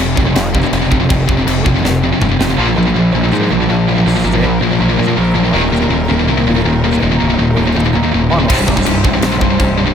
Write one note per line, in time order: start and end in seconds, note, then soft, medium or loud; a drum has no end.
0.00 0.13 F1 medium
0.00 0.15 F2 medium
0.00 0.14 C3 loud
0.16 0.32 F1 loud
0.16 0.25 F2 medium
0.16 0.24 C3 medium
0.16 kick medium
0.26 0.34 F2 medium
0.26 0.35 C3 medium
0.35 0.64 F1 loud
0.35 0.52 F2 medium
0.35 0.53 C3 medium
0.35 snare loud
0.35 crash medium
0.54 0.62 F2 medium
0.54 0.62 C3 medium
0.54 kick medium
0.63 0.72 F2 medium
0.63 0.72 C3 medium
0.72 0.87 F1 medium
0.72 0.81 F2 medium
0.72 0.80 C3 medium
0.72 crash medium
0.81 0.90 F2 medium
0.81 0.89 C3 medium
0.91 1.06 F1 medium
0.91 0.99 F2 medium
0.91 0.99 C3 medium
0.91 kick loud
1.00 1.08 F2 medium
1.00 1.08 C3 medium
1.09 1.24 F1 medium
1.09 1.26 F2 medium
1.09 1.26 C3 medium
1.09 kick loud
1.09 crash medium
1.28 1.43 F1 loud
1.28 1.36 F2 medium
1.28 1.36 C3 medium
1.28 kick medium
1.37 1.45 F2 medium
1.37 1.46 C3 medium
1.46 1.61 F1 loud
1.46 1.63 F2 loud
1.46 1.64 C3 medium
1.46 crash medium
1.66 1.80 F1 loud
1.66 1.75 F2 medium
1.66 1.74 C3 medium
1.66 kick medium
1.76 1.84 F2 medium
1.76 1.84 C3 medium
1.83 2.12 F1 medium
1.83 2.01 F2 medium
1.83 2.01 C3 medium
1.83 snare medium
2.04 2.12 F2 medium
2.04 2.11 C3 medium
2.13 2.21 F2 medium
2.13 2.21 C3 medium
2.21 2.35 F1 loud
2.21 2.30 F2 medium
2.21 2.30 C3 medium
2.21 mid tom medium
2.31 2.40 F2 medium
2.31 2.39 C3 medium
2.39 2.53 F1 medium
2.39 2.49 F2 medium
2.39 2.49 C3 medium
2.39 snare medium
2.50 2.58 F2 medium
2.50 2.59 C3 medium
2.58 2.74 A#1 loud
2.58 2.66 A#2 medium
2.58 5.51 F3 loud
2.58 2.67 F3 loud
2.58 2.67 A#3 loud
2.58 5.51 D4 medium
2.58 8.45 A#4 loud
2.68 2.77 A#2 medium
2.68 2.77 F3 medium
2.76 2.93 A#1 loud
2.76 2.86 A#2 medium
2.76 2.86 F3 medium
2.87 2.94 A#2 medium
2.87 2.95 F3 medium
2.94 3.11 A#1 loud
2.94 3.12 A#2 medium
2.94 3.12 F3 loud
3.13 3.30 A#1 loud
3.13 3.23 A#2 medium
3.13 3.23 F3 medium
3.24 3.32 A#2 medium
3.24 3.32 F3 medium
3.32 3.48 G#2 loud
3.32 3.42 A#2 medium
3.32 3.42 F3 loud
3.43 3.51 A#2 medium
3.43 3.51 F3 medium
3.51 3.67 A#1 medium
3.51 3.61 A#2 medium
3.51 3.60 F3 medium
3.62 3.68 A#2 medium
3.62 3.69 F3 medium
3.69 4.01 A#1 medium
3.69 3.86 A#2 medium
3.69 3.86 F3 medium
3.89 3.97 A#2 medium
3.89 3.97 F3 medium
3.98 4.06 A#2 medium
3.98 4.06 F3 medium
4.06 4.22 A#1 medium
4.06 4.15 A#2 medium
4.06 4.15 F3 medium
4.16 4.24 A#2 medium
4.16 4.23 F3 medium
4.24 4.40 G#1 loud
4.24 4.33 A#2 medium
4.24 4.33 F3 medium
4.34 4.42 A#2 medium
4.34 4.43 F3 medium
4.43 4.59 A#1 medium
4.43 4.60 A#2 medium
4.43 4.60 F3 loud
4.61 4.77 A#1 loud
4.61 4.71 A#2 medium
4.61 4.71 F3 medium
4.72 4.81 A#2 medium
4.72 4.81 F3 medium
4.79 4.96 A#1 medium
4.79 4.89 A#2 medium
4.79 4.89 F3 medium
4.90 4.98 A#2 medium
4.90 4.98 F3 medium
4.99 5.15 A#2 medium
4.99 5.07 A#2 medium
4.99 5.07 F3 medium
5.08 5.16 A#2 medium
5.08 5.16 F3 medium
5.17 5.33 A#1 medium
5.17 5.33 A#2 medium
5.17 5.33 F3 medium
5.35 5.51 A#1 medium
5.35 5.43 A#2 medium
5.35 5.43 F3 medium
5.44 5.52 A#2 medium
5.44 5.53 F3 medium
5.53 5.69 D#1 loud
5.53 5.61 D#2 medium
5.53 5.61 A#2 loud
5.53 5.62 D#3 loud
5.53 9.94 G3 medium
5.53 9.94 D#4 medium
5.62 5.72 D#2 medium
5.62 5.71 A#2 medium
5.71 5.88 D#1 loud
5.71 5.81 D#2 medium
5.71 5.80 A#2 medium
5.82 5.89 D#2 medium
5.82 5.90 A#2 medium
5.90 6.06 D#1 loud
5.90 6.07 D#2 medium
5.90 6.07 A#2 loud
6.09 6.25 D#1 loud
6.09 6.19 D#2 medium
6.09 6.18 A#2 medium
6.19 6.27 D#2 medium
6.19 6.28 A#2 medium
6.28 6.44 C2 loud
6.28 6.37 D#2 loud
6.28 6.36 A#2 loud
6.37 6.46 D#2 medium
6.37 6.46 A#2 medium
6.46 6.62 D#1 loud
6.46 6.55 D#2 medium
6.46 6.55 A#2 medium
6.56 6.64 D#2 medium
6.56 6.65 A#2 medium
6.65 6.97 D#1 medium
6.65 6.81 D#2 medium
6.65 6.82 A#2 medium
6.84 6.92 D#2 medium
6.84 6.92 A#2 medium
6.93 7.01 D#2 medium
6.93 7.02 A#2 medium
7.02 7.18 D#1 loud
7.02 7.11 D#2 medium
7.02 7.10 A#2 loud
7.12 7.19 D#2 medium
7.12 7.19 A#2 medium
7.20 7.36 C1 medium
7.20 7.29 D#2 medium
7.20 7.29 A#2 medium
7.30 7.38 D#2 medium
7.30 7.38 A#2 medium
7.39 7.55 D#1 loud
7.39 7.55 D#2 medium
7.39 7.55 A#2 loud
7.57 7.74 D#1 loud
7.57 7.66 D#2 medium
7.57 7.66 A#2 medium
7.67 7.75 D#2 medium
7.67 7.75 A#2 medium
7.76 7.92 D#1 medium
7.76 7.85 D#2 medium
7.76 7.84 A#2 loud
7.85 7.94 D#2 medium
7.85 7.94 A#2 medium
7.95 8.03 D#2 medium
7.95 8.11 D#2 medium
7.95 8.02 A#2 medium
8.03 8.12 D#2 medium
8.03 8.12 A#2 medium
8.13 8.29 D#1 loud
8.13 8.29 D#2 medium
8.13 8.30 A#2 medium
8.32 8.47 D#1 medium
8.32 8.39 D#2 medium
8.32 8.38 A#2 medium
8.40 8.48 D#2 medium
8.40 8.49 A#2 medium
8.48 8.65 C1 medium
8.48 8.57 C2 medium
8.48 8.56 G2 loud
8.48 8.57 C3 loud
8.48 9.94 C5 medium
8.48 kick loud
8.48 crash loud
8.48 china medium
8.58 8.66 C2 medium
8.58 8.66 G2 medium
8.67 8.84 C1 medium
8.67 8.75 C2 medium
8.67 8.75 G2 medium
8.67 kick loud
8.76 8.84 C2 medium
8.76 8.85 G2 medium
8.76 kick loud
8.86 9.03 C1 loud
8.86 9.02 C2 medium
8.86 9.02 G2 loud
8.86 china medium
9.04 9.20 C1 loud
9.04 9.13 C2 medium
9.04 9.12 G2 medium
9.04 kick loud
9.13 9.21 C2 medium
9.13 9.22 G2 medium
9.22 9.39 A#1 medium
9.22 9.32 C2 medium
9.22 9.31 G2 medium
9.22 snare loud
9.22 china medium
9.32 9.40 C2 medium
9.32 9.40 G2 medium
9.41 9.58 C1 medium
9.41 9.49 C2 medium
9.41 9.49 G2 medium
9.41 kick loud
9.50 9.58 C2 medium
9.50 9.58 G2 medium
9.59 9.92 C1 medium
9.59 9.76 C2 medium
9.59 9.76 G2 medium
9.59 kick medium
9.59 china medium
9.78 9.86 C2 medium
9.78 9.85 G2 medium
9.87 9.94 C2 medium
9.87 9.94 G2 medium